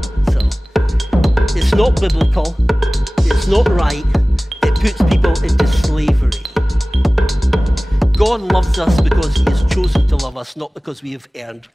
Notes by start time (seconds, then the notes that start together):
0.03 open hi-hat
0.16 G1
0.27 kick
0.40 C2, claves
0.52 open hi-hat
0.76 kick, cross-stick
0.89 A#1, open hi-hat
1.00 open hi-hat, claves
1.13 C2, mid tom
1.24 kick, closed hi-hat, claves
1.37 C2, cross-stick
1.48 G1, open hi-hat
1.61 C2, open hi-hat, claves
1.72 kick, cross-stick, mid tom
1.86 C2, closed hi-hat
1.97 kick, open hi-hat
2.10 G1, closed hi-hat, claves
2.21 kick, claves
2.45 open hi-hat
2.58 A#1
2.69 kick, cross-stick
2.82 cross-stick, open hi-hat, claves
2.93 G1, open hi-hat, claves
3.07 closed hi-hat
3.18 kick, closed hi-hat, crash
3.31 C2, cross-stick, claves
3.42 G1, open hi-hat
3.55 C2, open hi-hat
3.66 kick, cross-stick, mid tom
3.79 C2, closed hi-hat
3.90 open hi-hat, claves
4.03 G1
4.15 kick
4.28 C2
4.39 open hi-hat
4.52 claves
4.63 kick, cross-stick
4.76 A#1, open hi-hat, claves
4.87 open hi-hat
5.00 C2, mid tom
5.11 kick, closed hi-hat, claves
5.24 C2, cross-stick
5.35 G1, open hi-hat
5.49 C2, open hi-hat
5.60 kick, cross-stick, mid tom, claves
5.73 C2, closed hi-hat, claves
5.84 kick, open hi-hat
5.97 G1
6.08 kick
6.21 C2
6.32 open hi-hat, claves
6.45 claves
6.56 kick, cross-stick
6.69 A#1, open hi-hat
6.81 open hi-hat
6.94 C2, claves
7.05 kick, closed hi-hat
7.18 C2, cross-stick
7.29 G1, open hi-hat, claves
7.42 C2, open hi-hat
7.53 kick, cross-stick, mid tom, claves
7.66 C2, closed hi-hat
7.77 open hi-hat
7.91 G1
8.02 kick
8.15 C2, claves
8.26 open hi-hat
8.50 kick, cross-stick
8.63 A#1, open hi-hat
8.74 open hi-hat, claves
8.87 C2, mid tom
8.98 kick, closed hi-hat, claves
9.11 C2, cross-stick
9.23 G1, open hi-hat
9.36 C2, open hi-hat, claves
9.47 kick, cross-stick, mid tom
9.60 C2, closed hi-hat
9.71 kick, open hi-hat
9.84 G1, claves
9.95 kick, claves
10.08 C2
10.19 open hi-hat